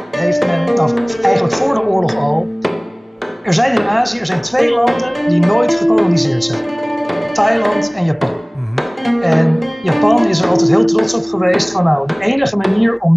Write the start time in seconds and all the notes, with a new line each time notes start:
Already playing: A2
0.13 D4
0.42 C4, frame drum
0.67 A#3
0.97 frame drum
1.10 A3
1.23 A#3
1.52 A3, frame drum
2.09 frame drum
2.65 frame drum
3.22 frame drum
3.77 A2, frame drum
4.32 frame drum
4.59 A#3
4.87 C4, frame drum
5.15 D4
5.43 D4, frame drum
5.68 E4
5.98 D4, frame drum
6.25 C4
6.53 D4, frame drum
6.64 D4
6.69 D4
6.78 D4
6.83 D4
6.90 D4
6.97 D4
7.05 D4
7.09 D4, frame drum
7.22 D4
7.28 D4
7.38 D4
7.44 D4
7.51 D4
7.56 D4
7.64 D4, frame drum
7.72 D4
8.21 A2, frame drum
8.78 frame drum
8.97 C4
9.05 A#3
9.32 frame drum
9.62 C4
9.88 D4, frame drum
10.17 E4
10.43 frame drum
10.99 frame drum
11.54 frame drum
12.09 frame drum
12.64 A2, frame drum